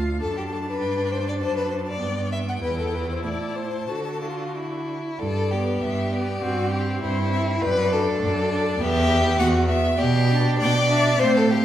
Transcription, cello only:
Already playing: D2
0.22 F#2
0.81 G2
1.40 F#2
2.00 G2
2.61 E2
3.24 A2
3.89 D3
5.19 G2
5.80 G2
6.41 G2
7.02 G2
7.62 F#2
8.22 F#2
8.80 E2
9.39 E2
9.98 B2
10.60 B2
11.19 A2

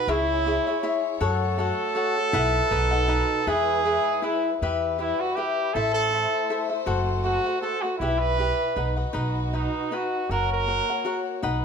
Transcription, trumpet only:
Already playing: B4
0.10 E4
1.22 A4
3.48 G#4
4.23 E4
5.01 E4
5.20 F#4
5.36 G4
5.74 A4
5.94 A4
7.24 F#4
7.62 A4
7.82 F#4
7.98 E4
8.19 B4
9.55 D#4
9.95 F#4
10.31 A#4
10.52 A#4

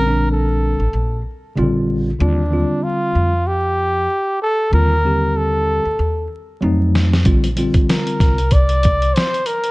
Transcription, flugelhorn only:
Already playing: A#4
0.32 A4
2.21 D4
2.83 F4
3.47 G4
4.42 A4
4.74 A#4
5.37 A4
7.90 A#4
8.53 D5
9.14 C5
9.46 A#4

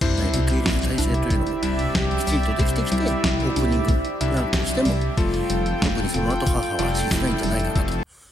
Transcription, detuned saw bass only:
0.01 C2
0.34 C2
0.66 C2
0.98 C2
1.30 C2
1.63 C2
1.95 C2
2.27 C2
2.59 C2
2.92 C2
3.24 C2
3.56 C2
3.88 C2
4.21 C2
4.53 C2
4.85 C2
5.17 F1
5.50 F1
5.82 F1
6.14 F1
6.47 F1
6.79 F1
7.11 F1
7.43 F1
7.76 F1

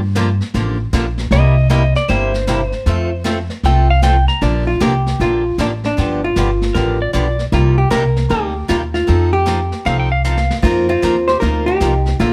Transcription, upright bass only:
Already playing: G2
0.55 A1
0.93 A#1
1.31 C2
2.09 G1
2.86 F2
3.63 C2
4.42 A#1
4.81 C2
5.20 A#1
5.58 A1
5.98 G1
6.37 G1
6.75 A1
7.14 B1
7.52 C2
7.91 C2
8.30 D2
8.70 D#2
9.09 F2
9.86 C2
10.63 F2
11.03 D#2
11.42 D2
11.81 C2
12.20 A#1

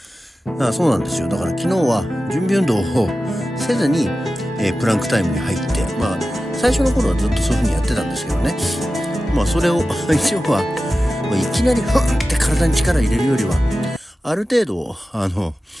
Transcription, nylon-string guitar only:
0.47 A3
0.66 E4
0.79 G#4
0.99 A3
1.12 E4
1.31 G#3
1.45 E4
1.64 C4
1.77 D4
1.97 A3
2.10 C4
2.30 G#4
2.43 A3
2.62 E4
2.75 G#4
2.95 A3
3.08 E4
3.28 G#3
3.41 E4
3.60 C4
3.74 D4
3.93 A3
4.06 C4
4.26 G#4
4.39 A3
4.58 E4
4.71 G#4
4.91 A3
5.04 E4
5.24 G#3
5.36 E4
5.56 C4
5.69 D4
5.88 A3
6.02 C4
6.21 G#4
6.34 A3
6.54 E4
6.67 G#4
6.86 A3
6.99 E4
7.18 G#3
7.32 E4
7.51 C4
7.64 D4
7.84 A3
7.96 C4
8.16 G#4
8.29 A3
8.49 E4
8.62 G#4
8.81 A3
8.95 E4
9.14 G#3
9.27 E4
9.47 C4
9.60 D4
9.80 A3
9.93 G#4
10.12 A3
10.25 E4
10.45 A4
10.58 A4
10.78 D4
10.91 A3
11.10 E4
11.24 G#4
11.43 A3
11.55 E4
11.75 G#3
11.88 E4
12.08 C4
12.21 D4
12.40 A3
12.54 C4
12.73 G#4
12.86 A3
13.05 E4
13.19 G#4
13.38 A3
13.51 E4
13.71 G#3
13.84 E4

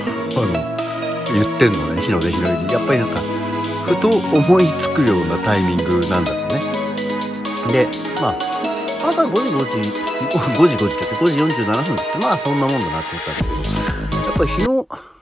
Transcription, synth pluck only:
0.07 A#4
0.55 E5
0.78 E5
1.02 D#5
1.26 C#5
1.97 B4
2.45 E5
2.69 E5
2.93 D#5
3.17 B4
3.88 C#5
4.35 D#5
4.59 D#5
4.83 C#5
5.07 A#4
5.79 B4
6.26 D#5
6.50 D#5
6.74 C#5
6.98 B4
7.69 C#5
8.17 F#5
8.40 F#5
8.64 E5
8.88 C#5
9.59 B4
10.07 E5
10.31 E5
10.55 D#5
10.79 B4
11.50 A#4
11.98 D#5
12.22 D#5
12.45 C#5
12.69 A#4

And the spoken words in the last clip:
あの、言ってんのね、日の出日の入り。やっぱりなんか、ふと思いつくようなタイミングなんだろうね。で、ま あ、朝5時5時、5時5時だって5時47分だって、まあそんなもんだなと思ったんですけど、やっぱり日の